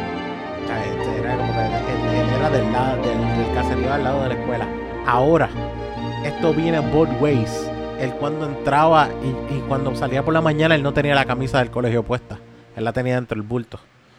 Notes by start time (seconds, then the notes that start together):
Already playing: F2 C4 F4 A4 F5
0.05 F3
0.13 C3 D4 D5
0.26 F3
0.34 A3 D#4 D#5
0.47 F3
0.55 A#1 D3 D4 G4 D5
0.69 F3
0.77 D3 A4 A5
0.90 F3
0.97 D3 A#4 A#5
1.10 F3
1.20 D3
1.29 F3 A4 A5
1.39 D3 F4 G4 G5
1.51 F3
1.61 D3
1.70 F3 F4 F5
1.80 C3 A3 D#4 D#5
1.92 D#3
2.03 F3
2.13 D#3
2.21 C3 G4
2.33 D#3
2.43 F3
2.54 D#3
2.63 C3 F4
2.74 D#3
2.82 F3 C4 C5
2.95 D#3
3.01 A#1 F3 D4 D5
3.05 A#3
3.22 G4 G5
3.43 D#2 G3 C4 G4 A4 A5
3.74 G4 G5
3.84 F2 A3 D#4 F4 A4 F5
4.06 C4 C5
4.27 A#1 A#3 D4 A#4
4.70 A#3
4.91 F4
5.12 G4
5.45 F4
5.55 A#1 A#2 A#3 D4 G#4 A#4 D5
5.76 A#3 D4 G#4 A#4 G#5
5.96 A#1 A#2 A#3 D4 G#4 A#4 A#5
6.17 A#3 D4 G#4 A#4
6.30 G#5
6.38 A#1 A#2 A#3 D4 G#4 A#4 G5
6.60 A#3 D4 G#4 A#4
6.72 F5
6.80 A#1 A#2 A#3 D#4 G4 A#4 D#5
7.03 A#3 D#4 G4 A#4
7.25 A#1 A#2 A#3 D#4 G4 A#4
7.48 A#3 D#4 G4 A#4
7.72 A#1 A#2 A#3 D#4 G4 A#4
7.95 A#3 D#4 G4 A#4
8.20 A#1 A#2 A#3 D4 F4 A#4